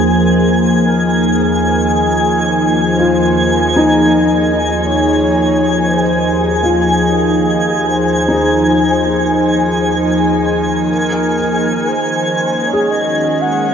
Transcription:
Already playing: D#2 F3 A#3 D#4 G#4 C5 G#5 G#6
0.87 A#4
1.87 G#4
2.87 C5
2.99 F4
3.76 D#4
3.85 D#5
4.87 C#5
5.87 C5
6.63 F4
6.86 G#4
7.87 C5
8.28 D#4
8.34 G#4
8.88 C5
10.88 D#3 A#4
11.68 G#3
11.89 C5
12.00 F#4
12.15 C#4
12.67 C#5
12.73 G#4
12.90 D#5
13.41 F#5

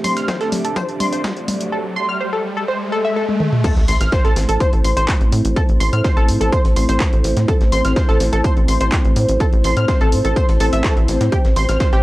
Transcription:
Already playing: A3 C4 D4 G4 C5 D5 E5, riser
0.04 C6, open hi-hat, mid tom, tambourine
0.17 F6, snare, closed hi-hat
0.28 C5, kick, snare, closed hi-hat, mid tom, tambourine
0.41 A4, snare, closed hi-hat
0.52 snare, open hi-hat, mid tom, tambourine
0.65 A4, closed hi-hat
0.76 C5, kick, closed hi-hat, mid tom, tambourine
0.89 closed hi-hat
1.00 C6, open hi-hat, mid tom, tambourine
1.13 C5, closed hi-hat
1.24 kick, snare, closed hi-hat, mid tom, tambourine
1.37 closed hi-hat
1.48 open hi-hat, mid tom, tambourine
1.61 closed hi-hat
1.72 A4
1.96 C6
2.09 F6
2.20 C5
2.33 A4
2.57 A4
2.68 C5, swell
2.92 A4
3.05 E5
3.16 A4
3.29 high tom
3.40 mid tom
3.53 mid tom
3.64 A3 C4 E4 A4 C5 A5, kick, closed hi-hat, crash, tambourine, sub drop
3.77 A1, snare, closed hi-hat
3.88 A1 C6, open hi-hat, tambourine
4.01 A1 C5 F6, snare, closed hi-hat
4.12 C5 C6, kick, snare, closed hi-hat, tambourine
4.25 A1 A4 A5, snare, closed hi-hat
4.36 A1, snare, open hi-hat, tambourine
4.49 A1 A4 A5, closed hi-hat
4.60 C5 C6, kick, closed hi-hat, tambourine
4.73 A1, closed hi-hat
4.84 A1 C6, open hi-hat, tambourine
4.97 A1 C5 C6, closed hi-hat
5.08 kick, snare, clap, closed hi-hat, tambourine
5.21 A1, closed hi-hat
5.32 A2, open hi-hat, tambourine
5.45 A1, closed hi-hat
5.56 A4 A5, kick, closed hi-hat, tambourine
5.69 A1, closed hi-hat
5.80 A1 C6, open hi-hat, tambourine
5.93 A2 F6, closed hi-hat
6.04 C5 C6, kick, snare, closed hi-hat, tambourine
6.17 A1 A4 A5, closed hi-hat
6.28 A2, open hi-hat, tambourine
6.41 A1 A4 A5, closed hi-hat
6.52 C5 C6, kick, closed hi-hat, tambourine
6.65 A1, closed hi-hat
6.76 A1 C6, open hi-hat, tambourine
6.89 A1 C5 C6, closed hi-hat
7.00 kick, snare, clap, closed hi-hat, tambourine
7.13 A1, closed hi-hat
7.24 A1, snare, open hi-hat, tambourine
7.37 A2, snare, closed hi-hat
7.48 A4 A5, kick, closed hi-hat, tambourine
7.61 A1, snare, closed hi-hat
7.72 A1 C6, open hi-hat, tambourine
7.85 A1 F6, snare, closed hi-hat
7.96 C5 C6, kick, snare, closed hi-hat, tambourine
8.09 A1 A4 A5, snare, closed hi-hat
8.20 A1, snare, open hi-hat, tambourine
8.33 A1 A4 A5, closed hi-hat
8.44 C5 C6, kick, closed hi-hat, tambourine
8.57 A1, closed hi-hat
8.68 A1 C6, open hi-hat, tambourine
8.81 A1 C5 C6, closed hi-hat
8.92 kick, snare, clap, closed hi-hat, tambourine
9.05 A1, closed hi-hat
9.16 A2, open hi-hat, tambourine
9.29 A1, closed hi-hat
9.40 A4 A5, kick, closed hi-hat, tambourine
9.53 A1, closed hi-hat
9.64 A1 C6, open hi-hat, tambourine
9.77 A2 F6, closed hi-hat
9.88 C5 C6, kick, snare, closed hi-hat, tambourine
10.01 A1 A4 A5, closed hi-hat
10.12 A2, open hi-hat, tambourine
10.25 A1 A4 A5, closed hi-hat
10.36 C5 C6, kick, closed hi-hat, tambourine
10.49 A1, closed hi-hat
10.60 A1 A4 A5, open hi-hat, tambourine
10.73 A1 E5 E6, closed hi-hat
10.84 A4 A5, kick, snare, clap, closed hi-hat, tambourine
10.97 A1, closed hi-hat
11.08 A1, snare, open hi-hat, tambourine
11.21 A2, snare, closed hi-hat
11.32 G3 F4 G4 G5, kick, closed hi-hat, tambourine
11.45 A1, snare, closed hi-hat
11.56 A1 C6, open hi-hat, tambourine
11.69 A1 F6, snare, closed hi-hat
11.80 C5 C6, kick, snare, closed hi-hat, tambourine
11.93 A1 G4 G5, snare, closed hi-hat

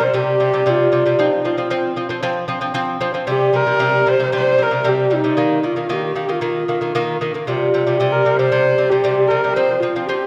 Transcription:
0.00 C3 G3 C5
0.14 C3 G3 G4
0.40 C3 G3
0.53 C3 G3
0.66 C3 G3 F4
0.92 C3 G3
1.06 C3 G3
1.19 F3 C4 D#4
1.45 F3 C4 F4
1.58 F3 C4
1.70 F3 C4
1.96 F3 C4
2.09 F3 C4
2.23 F3 C4
2.48 F3 C4
2.61 F3 C4
2.74 F3 C4
3.01 F3 C4
3.14 F3 C4
3.27 C3 G3 G4
3.53 C3 G3 A#4
3.66 C3 G3
3.79 C3 G3
4.06 C3 G3 C5
4.20 C3 G3
4.32 C3 G3 C5
4.58 C3 G3 A#4
4.71 C3 G3
4.84 C3 G3
4.88 G4
5.10 C3 G3 D#4
5.24 C3 G3
5.37 D#3 A#3
5.63 D#3 A#3 F4
5.76 D#3 A#3
5.89 D#3 A#3 G4
6.15 D#3 A#3
6.29 D#3 A#3 F4
6.41 D#3 A#3
6.68 D#3 A#3
6.81 D#3 A#3
6.95 D#3 A#3
7.21 D#3 A#3
7.34 D#3 A#3
7.46 C3 G3 F4
7.74 C3 G3
7.87 C3 G3
7.98 C3 G3 G4
8.12 A#4
8.25 C3 G3
8.37 C3 G3 C5
8.52 C3 G3
8.78 C3 G3
8.89 C3 G3 G4
9.04 C3 G3
9.27 C3 G3 A#4
9.44 C3 G3
9.54 F3 C4 C5
9.80 F3 C4 F4
9.96 F3 C4
10.06 F3 C4 G4

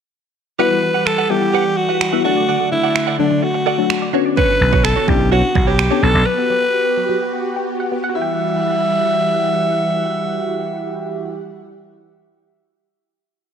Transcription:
0.59 E3 G3 B3 E4 F#4 G4 B4 F#5
0.71 G3
0.83 E3
0.94 G4 B4 F#5
1.06 A4, finger snap, muted clean electric guitar stroke
1.18 G4 B4 F#5
1.30 E3 G3 B3 E4 G4 A4, muted clean electric guitar stroke
1.42 E3, muted clean electric guitar stroke
1.54 G4 B4 F#5
1.65 muted clean electric guitar stroke
1.77 F#4, muted clean electric guitar stroke
1.89 F#4 G4 B4 F#5
2.01 finger snap
2.13 G3 B3 E4 F#4 G4 B4 E5 F#5
2.24 D3 F#3 A3 D4 F#4 A4 D5 F#5
2.36 D5, muted clean electric guitar stroke
2.48 D3 A4 D5 F#5
2.60 A3
2.72 D3 E4, muted clean electric guitar stroke
2.83 A4 D5 F#5
2.95 finger snap, muted clean electric guitar stroke
3.07 A4 D5 F#5
3.19 D3 F#3 A3 D4 A4, muted clean electric guitar stroke
3.31 D3, muted clean electric guitar stroke
3.42 F#4, muted clean electric guitar stroke
3.54 muted clean electric guitar stroke
3.66 A4 D5 F#5
3.78 F#3 A3 D4 F#4, muted clean electric guitar stroke
3.90 finger snap
4.02 D5, muted clean electric guitar stroke
4.13 D3 B3 C#4 D4 F#4 C#5
4.25 D5, muted clean electric guitar stroke
4.37 D3 D4 F#4 B4 C#5, kick
4.49 C#4
4.61 B1 D3, muted clean electric guitar stroke
4.72 D4 F#4 C#5, kick
4.85 A4, finger snap
4.96 D4 F#4 C#5
5.08 B1 D3 B3 C#4 D4 E4 G4, kick
5.20 D3, muted clean electric guitar stroke
5.32 D4 F#4 C#5
5.43 muted clean electric guitar stroke
5.55 B1, muted clean electric guitar stroke, kick
5.67 D4 F#4 G4 B4 C#5
5.79 finger snap
5.91 B3 C#4 D4 F#4 A4 C#5 D5
6.02 B1 C#4 D4 F#4 A4 C#5
6.14 B1 D5, muted clean electric guitar stroke
6.26 F#3 F#4 G4 B4
6.38 B3
6.50 F#3
6.97 F#3
7.09 F#3
7.56 G4
7.80 F#5
7.92 B3
8.04 F#5
8.09 F#4
8.15 E3 G3 E4 E5 F#5
8.21 G4

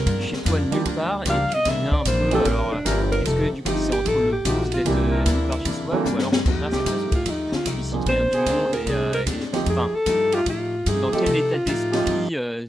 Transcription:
Already playing: A#4
0.05 G2 F3 A#3 D4, kick, ride
0.20 snare
0.32 muted upright bass stroke, snare
0.45 F2 G2 F3 A#3 D4, kick, hi-hat pedal, ride
0.71 F3 G3 A#3 D4 G4, muted upright bass stroke, ride
0.85 D2 G2 F3 A#3 D4, kick, ride
1.25 C#2 G2 F3 A#3 D4 G4, kick, hi-hat pedal, ride
1.30 F5
1.51 D#5, muted upright bass stroke, ride
1.65 C2 C3 E3 A#3 D4 E5, kick, snare, ride
1.91 D5, muted upright bass stroke, kick
2.05 A#1 C3 E3 A#3 D4 C5, kick, hi-hat pedal, ride
2.31 E3 A#3 C4 D4 G4, ride
2.35 A4
2.45 A1 C3 E3 A#3 A#4, kick, ride
2.49 D4
2.59 G1
2.72 E1 D4
2.85 G1 C3 E3 A#3 C4 D4 G4 A#4, kick, hi-hat pedal, ride
3.12 A#4, ride
3.24 F1 F3 A3 D#4 G4 A4, kick, ride
3.52 C4, muted upright bass stroke
3.65 G1 F3 A3 C4 D#4 G4, kick, hi-hat pedal, ride
3.92 G4, ride
4.05 A1 F3 A3 D#4 G4 A4, kick, ride
4.33 G4
4.45 A#1 F3 A3 D#4 F#4 G4, kick, hi-hat pedal, ride
4.72 F4, ride
4.85 C2 C3 E3 A#3 C4 D4 E4 G4, kick, ride
5.11 E3 C4 D4 A#4
5.25 D2 C3 E3 A#3 D4, kick, hi-hat pedal, ride
5.52 ride
5.65 E2 C3 E3 A#3 D4, kick, ride
5.92 E3 A#3 C4 D4 A4, muted upright bass stroke
6.05 G2 C3 E3 A#3 D4, hi-hat pedal
6.19 snare
6.33 snare
6.45 F2 F3 A3 D#4 G4, kick, crash
6.50 G4
6.59 D#2
6.72 C2 F3 A3 D#4 G4, snare
6.86 G2 F3 A3 D#4 G4, kick, hi-hat pedal, ride
7.12 F4, muted upright bass stroke, kick, ride
7.26 D#2 F3 A3 D#4 G4, kick, ride
7.30 D#4
7.52 F4, muted upright bass stroke, snare
7.65 C2 F3 A3 D#4 G4, kick, hi-hat pedal, ride
7.92 F3 A#3 C4 D4 G#4
8.06 A#1 A#2 G#3 C4 D4 C5, kick, ride
8.32 D3 A#3 C4 G#4, muted upright bass stroke, ride
8.46 D2 A#2 G#3 C4 D4, kick, hi-hat pedal, ride
8.73 A#4, ride
8.85 C2 A#2 G#3 C4 D4 G#4, kick, ride
9.13 A#4, ride
9.26 D#2 A#2 G#3 C4 D4, kick, hi-hat pedal, ride
9.40 snare
9.53 F3 A3 C4 D#4 G4, snare, ride
9.66 F2 F3 A3 D#4 G4 G#4, kick, ride
9.92 A4, muted upright bass stroke
10.06 G2 F3 A3 D#4 G4, kick, hi-hat pedal, ride
10.32 F3 A3 D#4 F4 G4, ride
10.46 A2 F3 A3 D#4 F4 G4, kick, ride
10.86 G2 F3 A3 D#4 G4 G#4, kick, hi-hat pedal, ride
11.12 F3 A3 C4 D#4 G4 A4, muted upright bass stroke, ride
11.26 C3 F3 A3 D#4, kick, ride
11.30 G4
11.54 F4
11.66 A2 F3 A3 D#4 F4 G4, kick, hi-hat pedal, ride
11.92 F3 A3 C4 D#4 G4, snare, ride
12.07 G2 F3 A3 D#4 G4, kick, ride

